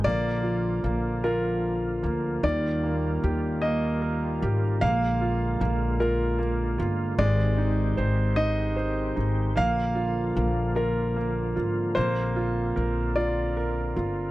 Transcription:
0.04 upright bass A#1, tonewheel organ D3 F3 A#3 F4, grand piano A#3 D5
0.43 grand piano F4
0.84 upright bass A#1, grand piano A#3
1.24 grand piano F4 A#4
2.03 upright bass D2, grand piano A#3
2.43 upright bass D#2, grand piano D#3 D5, tonewheel organ D#3 G3 A#3 F4
2.84 grand piano A#3
3.24 upright bass D#2, grand piano G4
3.62 grand piano A#3 D#5
4.02 grand piano A#4
4.42 upright bass G#1, grand piano G4
4.79 upright bass A#1, tonewheel organ D3 G#3, grand piano A#3 F5
5.21 grand piano F4
5.60 upright bass A#1, grand piano A#3
6.00 grand piano F4 A#4
6.39 grand piano A#3
6.78 upright bass G1, grand piano F4
7.18 upright bass G#1, tonewheel organ D#3 C4 G4, grand piano G#3 D5
7.58 grand piano D#4
7.97 upright bass G#1, grand piano C5
8.36 grand piano D#4 D#5
8.76 grand piano C5
9.16 upright bass G#1, grand piano D#4
9.56 upright bass A#1, tonewheel organ D3 F3 A#3 F4, grand piano A#3 F5
9.95 grand piano F4
10.36 upright bass A#1, grand piano A#3
10.75 grand piano F4 A#4
11.16 grand piano A#3
11.56 upright bass G#1, grand piano F4
11.95 upright bass A#1, grand piano A#3 C5, tonewheel organ C4
12.36 grand piano F4
12.76 upright bass A#1, grand piano A#4
13.16 grand piano F4 D5
13.57 grand piano A#4
13.96 upright bass G1, grand piano F4

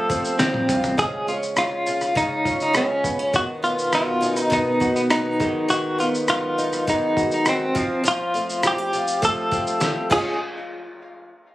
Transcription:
Already playing: twelve-string acoustic guitar F3 G3 A4, nylon-string guitar F3 A3 G4, clean electric guitar A4
0.10 twelve-string acoustic guitar C4, nylon-string guitar C4, kick, shaker
0.25 shaker
0.39 twelve-string acoustic guitar G3, clean electric guitar C4, nylon-string guitar G4, snare, shaker
0.54 high tom
0.69 nylon-string guitar C4, twelve-string acoustic guitar F4, mid tom, shaker
0.84 floor tom, shaker
0.97 twelve-string acoustic guitar C#3, nylon-string guitar G#3, clean electric guitar G#4, kick, shaker
1.27 nylon-string guitar G#3, twelve-string acoustic guitar C#4, clean electric guitar F4, shaker
1.43 shaker
1.56 twelve-string acoustic guitar G#3, nylon-string guitar F4, clean electric guitar F4, cross-stick, shaker
1.86 nylon-string guitar C#4, twelve-string acoustic guitar F4, shaker
2.01 cross-stick, shaker
2.15 twelve-string acoustic guitar C#3, nylon-string guitar G#3, clean electric guitar D#4, kick, shaker
2.45 twelve-string acoustic guitar C#4, nylon-string guitar F4, kick, shaker
2.60 clean electric guitar D#4, shaker
2.73 twelve-string acoustic guitar G#3, nylon-string guitar G#3, clean electric guitar C#4, cross-stick, shaker
3.04 nylon-string guitar B3, kick, shaker
3.19 nylon-string guitar C#4
3.33 twelve-string acoustic guitar B2, nylon-string guitar D#3, clean electric guitar F#4, kick, shaker
3.63 twelve-string acoustic guitar B3, nylon-string guitar B3, clean electric guitar F4, shaker
3.79 shaker
3.92 twelve-string acoustic guitar F#3, clean electric guitar F4, cross-stick, shaker
4.21 nylon-string guitar C#4, twelve-string acoustic guitar D#4, shaker
4.36 nylon-string guitar D#4, cross-stick, shaker
4.41 clean electric guitar D#4
4.50 twelve-string acoustic guitar B2, nylon-string guitar B3, clean electric guitar D#4, kick, shaker
4.80 twelve-string acoustic guitar B3, nylon-string guitar F#4, kick, shaker
4.96 clean electric guitar B3, shaker
5.10 twelve-string acoustic guitar F#3, nylon-string guitar B3, clean electric guitar D#4, cross-stick, shaker
5.40 twelve-string acoustic guitar G#2, nylon-string guitar D#3, kick, shaker
5.68 twelve-string acoustic guitar G#2, nylon-string guitar D#3, clean electric guitar F#4, shaker
5.99 twelve-string acoustic guitar B3, nylon-string guitar B3, clean electric guitar F4, shaker
6.14 shaker
6.28 twelve-string acoustic guitar F#3, clean electric guitar F4, cross-stick, shaker
6.58 nylon-string guitar D#4, twelve-string acoustic guitar D#4, shaker
6.73 cross-stick, shaker
6.87 twelve-string acoustic guitar G#2, nylon-string guitar B3, clean electric guitar D#4, kick, shaker
7.17 nylon-string guitar F#4, kick, shaker
7.31 clean electric guitar D#4, shaker
7.46 twelve-string acoustic guitar F#3, clean electric guitar C4, cross-stick, shaker
7.75 twelve-string acoustic guitar F3, nylon-string guitar F3, kick, shaker
8.04 twelve-string acoustic guitar F3, nylon-string guitar F3, shaker
8.08 clean electric guitar F4
8.34 nylon-string guitar A3, twelve-string acoustic guitar C4, shaker
8.50 shaker
8.63 twelve-string acoustic guitar G3, nylon-string guitar F4, cross-stick, shaker
8.67 clean electric guitar G4
8.78 nylon-string guitar G4
8.93 nylon-string guitar C4, twelve-string acoustic guitar F4, shaker
9.08 shaker
9.22 twelve-string acoustic guitar F3, nylon-string guitar A3, clean electric guitar A4, kick, shaker
9.51 twelve-string acoustic guitar C4, nylon-string guitar G4, kick, shaker
9.67 shaker
9.80 twelve-string acoustic guitar G3, nylon-string guitar A3, snare, shaker
10.10 twelve-string acoustic guitar C#3 G#3 C#4 F4 G#4, nylon-string guitar G#3 C#4 F4, clean electric guitar G#4, kick, crash

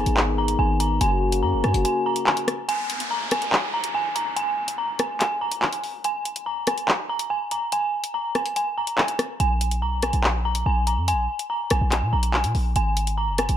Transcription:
Already playing: french horn section D#3 B3 G#4, synth bell G#5
0.06 808-style bass G#1, closed hi-hat
0.17 clap
0.38 synth bell A#5
0.48 closed hi-hat
0.59 808-style bass G#1, synth bell G#5
0.80 synth bell A#5, closed hi-hat
1.01 808-style bass F#1, french horn section C#3 A#3 F#4, synth bell G#5, closed hi-hat
1.32 closed hi-hat
1.43 808-style bass F#2, synth bell A#5
1.53 808-style bass F#1
1.64 808-style bass F#2, synth bell G#5, cross-stick, closed hi-hat
1.74 808-style bass F#1, closed hi-hat
1.85 synth bell G#5, closed hi-hat
2.06 synth bell A#5
2.16 closed hi-hat
2.27 synth bell G#5, clap
2.37 closed hi-hat
2.48 cross-stick, closed hi-hat
2.69 synth bell G#5, closed hi-hat, downlifter
2.90 closed hi-hat
3.00 closed hi-hat
3.11 synth bell A#5
3.31 synth bell G#5, cross-stick, closed hi-hat
3.42 closed hi-hat
3.53 clap
3.74 synth bell A#5
3.84 closed hi-hat
3.95 synth bell G#5
4.15 synth bell A#5, closed hi-hat
4.36 synth bell G#5, closed hi-hat
4.68 closed hi-hat
4.78 synth bell A#5
4.99 synth bell G#5, cross-stick, closed hi-hat
5.20 synth bell G#5, clap, closed hi-hat
5.41 synth bell A#5
5.52 closed hi-hat
5.62 synth bell G#5, clap
5.73 closed hi-hat
5.84 open hi-hat
6.04 synth bell G#5, closed hi-hat
6.25 closed hi-hat
6.36 closed hi-hat
6.46 synth bell A#5
6.67 synth bell G#5, cross-stick, closed hi-hat
6.78 closed hi-hat
6.88 clap
7.09 synth bell A#5
7.19 closed hi-hat
7.30 synth bell G#5
7.51 synth bell A#5, closed hi-hat
7.72 synth bell G#5, closed hi-hat
8.04 closed hi-hat
8.14 synth bell A#5
8.35 synth bell G#5, cross-stick, closed hi-hat
8.46 closed hi-hat
8.56 synth bell G#5, closed hi-hat
8.78 synth bell A#5
8.87 closed hi-hat
8.98 synth bell G#5, clap
9.08 closed hi-hat
9.19 cross-stick, closed hi-hat
9.40 808-style bass A#1, synth bell G#5, closed hi-hat
9.61 closed hi-hat
9.71 closed hi-hat
9.82 808-style bass B1, synth bell A#5
9.98 808-style bass A#1
10.02 synth bell G#5, cross-stick, closed hi-hat
10.13 808-style bass A#1, closed hi-hat
10.24 clap
10.45 synth bell A#5
10.55 closed hi-hat
10.66 808-style bass A#1, synth bell G#5
10.87 synth bell A#5, closed hi-hat
10.97 808-style bass F2
11.08 synth bell G#5, closed hi-hat
11.13 808-style bass A#1
11.39 closed hi-hat
11.50 synth bell A#5
11.70 808-style bass A#1, synth bell G#5, cross-stick, closed hi-hat
11.81 808-style bass A#1
11.92 synth bell G#5, clap, closed hi-hat
12.02 808-style bass A#2
12.13 808-style bass A#1, synth bell A#5
12.23 closed hi-hat
12.34 synth bell G#5, clap
12.44 808-style bass A#2, closed hi-hat
12.55 808-style bass A#1, open hi-hat
12.76 808-style bass G#1, synth bell G#5, closed hi-hat
12.97 closed hi-hat
13.07 closed hi-hat
13.18 synth bell A#5
13.28 808-style bass F#1
13.38 synth bell G#5, cross-stick, closed hi-hat
13.49 808-style bass G#1, closed hi-hat

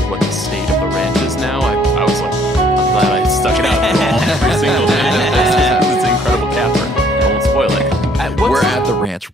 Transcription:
Already playing: picked electric bass G#1, clean electric guitar G#2 F#3 D#4, string section G#4 D#5 F#5 B5
0.00 clean electric guitar B3
0.21 picked electric bass G#1, clean electric guitar F#3, snare, hi-hat pedal, open hi-hat, tambourine
0.44 picked electric bass B1, clean electric guitar D#4, hi-hat pedal, open hi-hat, tambourine
0.68 picked electric bass C#2, clean electric guitar C#3 E4, string section C#5 E5, kick, hi-hat pedal, open hi-hat, tambourine
0.91 clean electric guitar B3, hi-hat pedal, open hi-hat, tambourine
1.03 picked electric bass B1
1.14 picked electric bass D#2, clean electric guitar G#3, snare, hi-hat pedal, open hi-hat, tambourine
1.38 picked electric bass C#2, clean electric guitar B3, hi-hat pedal, open hi-hat
1.61 clean electric guitar G#3 G#4, kick, hi-hat pedal, open hi-hat
1.84 picked electric bass B1, clean electric guitar B3, kick, hi-hat pedal, open hi-hat, tambourine
2.07 clean electric guitar G#3, snare, hi-hat pedal, open hi-hat, tambourine
2.32 picked electric bass B1, clean electric guitar E4, hi-hat pedal, open hi-hat, tambourine
2.55 picked electric bass C#2, clean electric guitar C#3 F#4, string section C#6, kick, hi-hat pedal, open hi-hat, tambourine
2.76 clean electric guitar B3, hi-hat pedal, open hi-hat, tambourine
2.90 picked electric bass B1
2.99 clean electric guitar G#3, snare, hi-hat pedal, open hi-hat, tambourine
3.25 picked electric bass C#2, clean electric guitar B3, kick, hi-hat pedal, open hi-hat
3.48 clean electric guitar G#3 E4, kick, hi-hat pedal, open hi-hat, tambourine
3.70 clean electric guitar B3, kick, hi-hat pedal, open hi-hat, tambourine
3.94 picked electric bass C#2, clean electric guitar G#3, snare, hi-hat pedal, open hi-hat, tambourine
4.17 picked electric bass F#1, clean electric guitar E4, hi-hat pedal, open hi-hat, tambourine
4.41 picked electric bass G#1, clean electric guitar G#2 G#4, string section G#4 D#5 F#5 C6, kick, hi-hat pedal, open hi-hat, tambourine
4.64 clean electric guitar C4, hi-hat pedal, open hi-hat, tambourine
4.76 picked electric bass F#1
4.87 picked electric bass A1, clean electric guitar F#3, snare, hi-hat pedal, open hi-hat, tambourine
5.11 picked electric bass G#1, clean electric guitar C4, hi-hat pedal, open hi-hat
5.35 clean electric guitar F#3 F#4, kick, hi-hat pedal, open hi-hat, tambourine
5.57 picked electric bass F#1, clean electric guitar C4, kick, hi-hat pedal, open hi-hat, tambourine
5.82 clean electric guitar F#3, snare, hi-hat pedal, open hi-hat, tambourine
6.05 picked electric bass C2, clean electric guitar D#4 F#4, hi-hat pedal, open hi-hat, tambourine
6.28 picked electric bass C#2, clean electric guitar C#3 G#4, string section C#5 E5 B5, kick, hi-hat pedal, open hi-hat, tambourine
6.50 clean electric guitar B3, snare, hi-hat pedal, open hi-hat, tambourine
6.64 picked electric bass B1
6.74 clean electric guitar G#3, snare, hi-hat pedal, open hi-hat, tambourine
6.96 picked electric bass C#2, clean electric guitar B3 C#5, kick, hi-hat pedal, open hi-hat, tambourine
7.21 clean electric guitar G#3, kick, hi-hat pedal, open hi-hat
7.44 clean electric guitar B3, kick, hi-hat pedal, open hi-hat, tambourine
7.67 picked electric bass C#2, clean electric guitar G#3, snare, tambourine
7.91 picked electric bass B1, clean electric guitar E4, mid tom, tambourine
8.04 floor tom
8.14 picked electric bass C#2, clean electric guitar C#3, kick, closed hi-hat
8.37 clean electric guitar G#3 B4, kick, closed hi-hat
8.60 picked electric bass G#1, clean electric guitar B3 G#4, snare, closed hi-hat
8.83 picked electric bass B1, clean electric guitar E4, closed hi-hat

